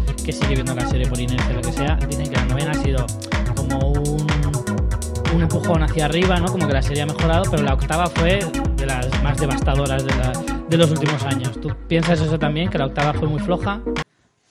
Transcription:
Already playing: analog synth pad B3 E4 C#5
0.07 acid bass C#3, closed hi-hat
0.18 sub bass C#2, open hi-hat
0.32 closed hi-hat
0.42 acid bass G#3, kick, clap
0.56 acid bass B2, closed hi-hat
0.66 acid bass E3, open hi-hat
0.80 sub bass G#1, acid bass C#4, closed hi-hat
0.91 kick
1.04 sub bass G#1, acid bass C#3, closed hi-hat
1.15 open hi-hat
1.28 closed hi-hat, mid tom
1.39 acid bass G#3, kick, clap
1.53 acid bass B2, mid tom
1.63 sub bass G#1, acid bass E3, open hi-hat
1.77 acid bass C#4, closed hi-hat
1.88 sub bass C#2, kick
2.01 acid bass C#3, closed hi-hat
2.12 sub bass C#2, open hi-hat
2.25 closed hi-hat
2.36 acid bass G#3, kick, clap
2.49 acid bass B2, closed hi-hat
2.60 acid bass E3, open hi-hat
2.73 sub bass G#1, acid bass C#4, closed hi-hat
2.84 kick
2.98 acid bass C#3, closed hi-hat
3.08 mid tom, open hi-hat
3.22 closed hi-hat
3.33 acid bass G#3, kick, clap
3.46 sub bass G#1, acid bass B2, closed hi-hat, mid tom
3.57 sub bass C#2, acid bass E3, mid tom, open hi-hat
3.70 sub bass C#2, acid bass C#4, closed hi-hat
3.81 sub bass G#1, analog synth pad G#3 F#4 B4, kick
3.94 acid bass G#2, closed hi-hat
4.05 sub bass G#1, open hi-hat
4.19 closed hi-hat
4.29 acid bass D#3, kick, clap
4.43 acid bass F#2, closed hi-hat
4.54 acid bass B2, open hi-hat
4.67 sub bass G#2, acid bass G#3, closed hi-hat
4.78 kick
4.91 sub bass D#2, acid bass G#2, closed hi-hat
5.02 open hi-hat
5.15 closed hi-hat, mid tom
5.26 acid bass D#3, kick, clap
5.39 acid bass F#2, mid tom
5.50 sub bass G#2, acid bass B2, open hi-hat
5.64 acid bass G#3, closed hi-hat
5.75 sub bass G#1, kick
5.88 acid bass G#2, closed hi-hat
5.99 sub bass G#1, open hi-hat
6.12 closed hi-hat
6.23 acid bass D#3, kick, clap
6.36 acid bass F#2, closed hi-hat
6.47 acid bass B2, open hi-hat
6.60 sub bass G#2, acid bass G#3, closed hi-hat
6.71 kick
6.85 acid bass G#2, closed hi-hat
6.96 mid tom, open hi-hat
7.09 closed hi-hat
7.20 acid bass D#3, kick, clap
7.33 acid bass F#2, closed hi-hat, mid tom
7.44 sub bass G#1, acid bass B2, mid tom, open hi-hat
7.57 acid bass G#3, closed hi-hat
7.68 sub bass C#2, analog synth pad B3 E4 C#5, kick
7.81 acid bass C#3, closed hi-hat
7.92 sub bass C#2, open hi-hat
8.06 closed hi-hat
8.16 acid bass G#3, kick, clap
8.30 acid bass B2, closed hi-hat
8.41 acid bass E3, open hi-hat
8.54 sub bass G#1, acid bass C#4, closed hi-hat
8.65 kick
8.78 sub bass G#1, acid bass C#3, closed hi-hat
8.89 open hi-hat
9.02 closed hi-hat, mid tom
9.13 acid bass G#3, kick, clap
9.27 acid bass B2, mid tom
9.37 sub bass G#1, acid bass E3, open hi-hat
9.51 acid bass C#4, closed hi-hat
9.62 sub bass C#2, kick
9.75 acid bass C#3, closed hi-hat
9.86 sub bass C#2, open hi-hat
9.99 closed hi-hat
10.10 acid bass G#3, kick, clap
10.23 acid bass B2, closed hi-hat
10.34 acid bass E3, open hi-hat
10.47 sub bass G#1, acid bass C#4, closed hi-hat
10.72 acid bass C#3, closed hi-hat
10.83 mid tom, open hi-hat
10.96 acid bass C#3, closed hi-hat
11.07 acid bass D#3, clap
11.20 acid bass C#3, closed hi-hat, mid tom
11.31 acid bass C#4, mid tom, open hi-hat
11.44 acid bass C#3, closed hi-hat
11.55 sub bass G#1, analog synth pad G#3 F#4 B4, synth stab B3 D#4 F#4 A#4
11.68 acid bass G#2
11.93 synth stab B3 D#4 F#4 A#4
12.03 acid bass D#3, clap
12.17 acid bass F#2
12.28 acid bass B2
12.41 acid bass G#3, synth stab B3 D#4 F#4 A#4
12.65 acid bass G#2
12.76 synth stab B3 D#4 F#4 B4
13.00 acid bass D#3, clap
13.14 acid bass F#2, synth stab B3 D#4 F#4 A#4
13.24 acid bass B2
13.38 acid bass G#3
13.49 synth stab B3 D#4 F#4 A#4
13.62 acid bass G#2
13.86 synth stab B3 D#4 F#4 A#4
13.97 acid bass D#3, clap

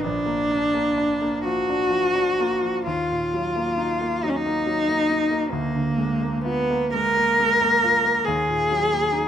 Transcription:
0.04 grand piano A#1, cello D4
0.26 grand piano A#3
0.52 grand piano D4
0.74 grand piano A#3
0.98 grand piano D4
1.22 grand piano A#3
1.45 grand piano F3, cello F#4
1.70 grand piano D4
1.90 grand piano F3
2.15 grand piano D4
2.40 grand piano A#3
2.63 grand piano F3
2.86 grand piano D#2, cello F4
3.12 grand piano A#2
3.34 grand piano F#3
3.56 grand piano A#3
3.78 grand piano D#4
4.01 grand piano A#3
4.23 grand piano F#3, cello D#4
4.29 cello C#4
4.36 cello D#4
4.46 grand piano A#3
4.67 grand piano F#3
4.89 grand piano A#3
5.10 grand piano D#4
5.31 grand piano A#3
5.51 grand piano D2, cello A#3
5.74 grand piano D3
5.98 grand piano G#3
6.22 grand piano A#3
6.45 cello B3, grand piano F4
6.70 grand piano A#3
6.94 grand piano G#3, cello A#4
7.17 grand piano A#3
7.40 grand piano G#3
7.62 grand piano A#3
7.84 grand piano F4
8.05 grand piano A#3
8.25 grand piano D#2, cello G#4
8.49 grand piano A#2
8.71 grand piano F#3
8.92 grand piano A#3
9.13 grand piano D#4

